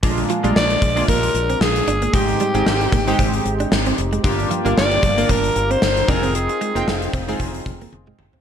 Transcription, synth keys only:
0.03 A#2 G#3 A#3 D4 F4
0.43 G#3 A#3 D4 F4
0.96 G#3 A#3 D4 F4
2.13 G#2 G#3 C4 D#4 G4
2.54 G#3 C4 D#4 G4
3.07 G#3 C4 D#4 G4
4.24 G2 A#3 D4 F4 G4
4.65 A#3 D4 F4 A#4
5.17 A#3 D4 F4 A#4
6.08 C4 D#4 F4 G#4
6.75 C4 D#4 F4 G5
7.28 C4 D#4 F4 G#4

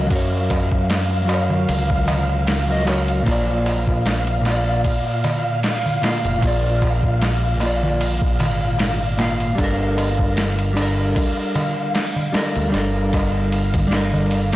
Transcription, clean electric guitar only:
0.07 F#3 F#4
0.13 A#4 C#5
1.25 F#3 F#4
1.31 A#4 C#5
2.67 F#3 F#4 A#4
2.72 D#5
2.85 F#3 F#4 A#4
2.89 C#5
3.22 A#2 A#3
3.28 F4 D5
4.41 A#2 A#3
4.47 F4 D5
6.02 A#2 A#3 F4
6.06 F5
6.38 A#2 A#3
6.44 F4 D5
7.57 A#2 A#3
7.63 F4 D5
9.17 A#2 A#3 F4
9.21 F5
9.55 G3 D4
9.61 A4 A#4
10.73 G3 D4
10.79 A4 A#4
12.32 G3 D4 A4
12.37 A#4
12.69 G3 D4
12.75 A4 A#4
13.88 G3 D4
13.93 A4 A#4

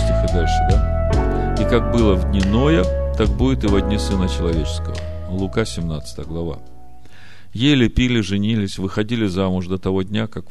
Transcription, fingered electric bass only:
Already playing: A1
0.30 E1
0.71 E1
1.14 F#1
2.00 C#2
3.26 B1
3.69 C#2
4.54 E2
5.41 B1
5.81 A#1
6.24 B1
7.11 F#2
8.37 A1

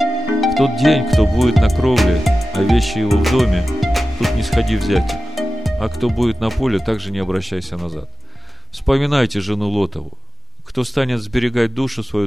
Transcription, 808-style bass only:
1.13 D#2
1.56 D#2
1.98 C2
3.11 D2
3.39 C2
3.83 C2
4.24 C2
4.53 G#1
4.96 G#1
5.66 D#2
6.09 D#2
6.51 C2
7.64 D2
7.92 C2
8.36 C2
8.77 C2
9.06 G#1
9.49 G#1

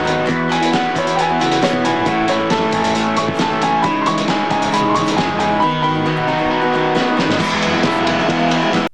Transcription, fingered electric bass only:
Already playing: G#1
0.29 E2
0.95 E2
1.73 E2
1.84 B1
2.07 A1
2.73 A1
3.28 F#1
3.84 C#2
4.51 C#2
5.29 C#2
5.41 C#2
7.40 E2
7.84 B1
8.29 E3
8.73 E2

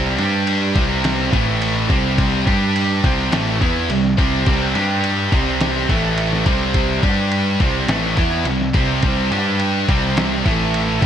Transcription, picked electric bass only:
Already playing: C2
0.18 G2
0.76 C2
1.33 A1
1.90 C2
2.47 G2
3.04 C2
3.32 A1
3.61 E2
3.89 C2
4.18 C2
4.47 C2
4.76 G2
5.32 C2
5.89 A1
6.47 C2
7.03 G2
7.60 C2
7.88 A1
8.18 E2
8.45 C2
8.75 C2
9.03 C2
9.32 G2
9.89 C2
10.45 A1
11.02 C2

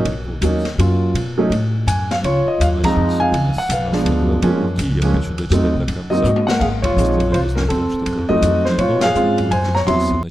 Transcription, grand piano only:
0.43 F#3 A#3 C#4 D#4
0.79 F#3 A#3 C#4 F4
1.38 F#3 A3 C#4 D#4
1.88 G#5
2.11 F5
2.25 F4 C#5
2.48 D#5
2.61 F5
2.84 F3 G#3 C4 D#4 A#5
3.20 F5 G#5
3.58 F#5
3.72 B4 F5
3.92 F3 G#3 B3 D4
4.43 F3 G#3 A#3 C#4
5.03 F3 G#3 A#3 C#4
5.52 F#3 A3 C4 D#4
6.10 F#3 A#3 C4 D#4 F#4 D#5
6.47 A#4 F#5
6.60 G#4 F5
6.82 F4 C#5
6.98 F3 G#3 C4 D#4
7.32 F4 C5
7.55 C#4 A#4
7.68 C4 A4
8.29 F#3 A3 C4 D#4 F#4 D#5
8.65 D#4 C5
8.79 F4 C#5
9.02 G#4 F5
9.15 G#3 C4 C#4 F4
9.51 C5 G#5
9.75 C#5 A#5
9.87 F#3 B3 C4 E4 E5 C6

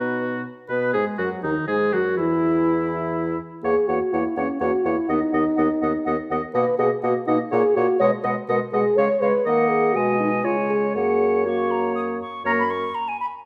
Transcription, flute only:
Already playing: B4
0.69 B4
0.94 G#4
1.19 F#4
1.44 D#4
1.69 G#4
1.93 F#4
2.18 E4
3.64 F#5
3.87 F#5
4.12 F#5
4.35 F#5
4.59 F#5
4.83 F#5
5.07 F#5
5.31 F#5
5.56 F#5
5.80 F#5
6.04 F#5
6.29 F#5
6.54 F#5
6.78 F#5
7.02 F#5
7.26 F#5
7.51 F#5
7.76 F#5
7.99 F#5
8.24 F#5
8.49 F#5
8.74 F#5
8.98 F5
9.22 F5
9.47 F#5
9.95 G#5
10.45 G#5
10.95 F#5
11.46 C#6
11.70 A#5
11.95 D#6
12.21 C#6
12.46 A#5
12.59 B5
12.70 C#6
12.94 A#5
13.08 G#5
13.20 B5

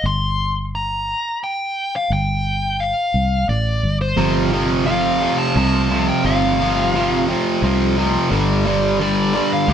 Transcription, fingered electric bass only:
0.04 G1
2.10 G1
3.14 C2
3.49 A1
3.83 G1
4.18 G1
5.56 C2
6.25 G1
7.62 C2
8.31 G1
9.68 D2

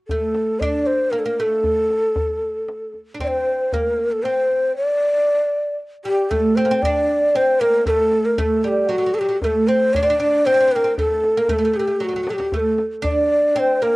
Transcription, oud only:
0.11 A3
0.62 D4
1.13 A#3
1.26 A#3
1.40 A3
3.14 D4
3.20 C4
3.74 A#3
4.25 C4
6.05 G3
6.31 A3
6.57 C4
6.65 A#3
6.71 C4
6.85 D4
7.35 C4
7.61 A#3
7.87 A3
8.38 A3
8.64 G3
8.89 F#3
8.98 F#3
9.06 F#3
9.14 F#3
9.21 F#3
9.29 F#3
9.44 A3
9.68 C4
9.96 D4
10.03 C4
10.10 D4
10.20 D4
10.47 C4
10.54 C4
10.60 C4
10.68 C4
10.76 C4
10.84 C4
10.99 A3
11.37 A#3
11.49 A3
11.58 A3
11.65 A3
11.73 A3
11.79 A3
11.87 A3
12.00 F#3
12.09 F#3
12.16 F#3
12.23 F#3
12.30 F#3
12.38 F#3
12.54 A3
13.02 D4
13.56 C4
13.82 A#3

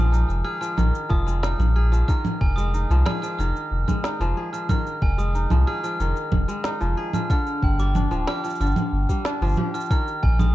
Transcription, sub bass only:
Already playing: A#1
0.29 F1
0.78 A#1
1.10 F1
1.59 A#1
2.41 F1
2.90 C2
3.39 F1
3.71 F1
4.20 F1
5.02 F1
5.51 C2
6.00 F1
6.32 F1
6.81 F1
7.62 G1
8.11 D1
8.60 G1
8.92 G1
9.41 G1
10.23 A#1

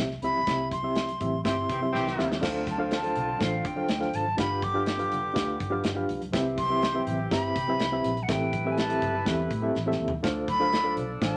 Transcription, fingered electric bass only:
Already playing: C2
0.22 C#2
0.47 C2
1.21 A1
1.45 G1
1.69 C3
1.94 C2
2.19 D#2
2.43 D2
3.16 B1
3.41 A1
3.65 D3
3.89 D2
4.14 G#1
4.38 G1
5.11 F1
5.36 D2
5.60 G2
5.85 G1
6.09 C#2
6.33 C2
7.07 A1
7.32 G1
7.55 C3
7.80 C2
8.05 A#1
8.29 A1
9.02 G1
9.27 E2
9.50 A2
9.76 A1
9.99 D#2
10.24 D2
10.96 B1
11.22 A1

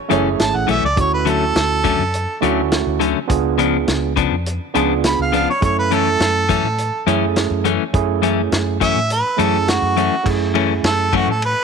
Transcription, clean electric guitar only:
0.10 F#2 E3 A3 C#4
0.67 F#2 E3 A3 C#4
1.25 D3 F#3 A3 C#4
1.84 D3 F#3 A3 C#4
2.42 D3 F#3 A3 C#4
3.00 D3 F#3 A3 C#4
3.58 C#3 F3 B3 D4
4.16 C#3 F3 B3 D4
4.75 C#3 F3 B3 D4
5.32 C#3 F3 B3 D4
5.91 F#2 E3 A3 C#4
6.49 F#2 E3 A3 C#4
7.07 F#2 E3 A3 C#4
7.64 F#2 E3 A3 C#4
8.22 F#2 E3 A3 C#4
8.80 F#2 E3 A3 C#4
9.38 F#2 E3 A3 C#4
9.97 F#2 E3 A3 C#4
10.54 F#2 E3 A3 C#4
11.13 F#2 E3 A3 C#4

